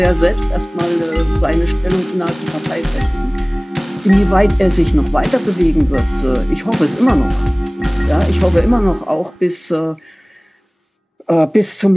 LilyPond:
<<
  \new Staff \with { instrumentName = "Vibraphone" } { \time 4/4 \key ees \mixolydian \tempo 4 = 81 <aes ees' g'>4. <aes ees' g'>2~ <aes ees' g'>8 | <g des' f'>4. <g des' f'>2~ <g des' f'>8 | <g des' f'>4. <g des' f'>4 <g des' f'>16 <g des' f'>8. <aes ees' g'>8 | r1 | }
  \new Staff \with { instrumentName = "Sub bass" } { \clef bass \time 4/4 \key ees \mixolydian f,,8 f,,16 r8. aes,,16 aes,,8 f,,16 r4 r16 ees,,16~ | ees,,8 ees,,16 r8. g,,16 g,,8. bes,,16 ees,,16 r8 ees,,8~ | ees,,8 ees,,16 r8. g,,16 g,,8 r16 g,,16 ees,8. f,,8 | r1 | }
  \new DrumStaff \with { instrumentName = "Drums" } \drummode { \time 4/4 <bd cymr>8 cymr8 <cymr sn>16 sn16 hho16 bd16 cymr8 <cymr sn>16 cymr16 <cymr sn>16 <cymr sn>16 <cymr sn>16 <cymr sn>16 | <bd cymr>8 cymr8 <cymr sn>16 sn16 <cymr sn>8 <bd cymr>16 sn16 <bd cymr>16 cymr16 <cymr sn>16 sn16 cymr16 bd16 | <bd cymr>8 cymr8 <cymr sn>16 sn16 <bd cymr>16 sn16 <bd cymr>16 cymr16 <cymr sn>16 sn16 <cymr sn>16 <cymr sn>16 bd8 | r4 r4 r4 r4 | }
>>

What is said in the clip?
ja selbst erstmal äh, seine Stellung innerhalb der Partei festigen. Inwieweit er sich noch weiter bewegen wird, äh, ich hoffe es immer noch. Ja, ich hoffe immer noch auch bis, äh, äh bis zum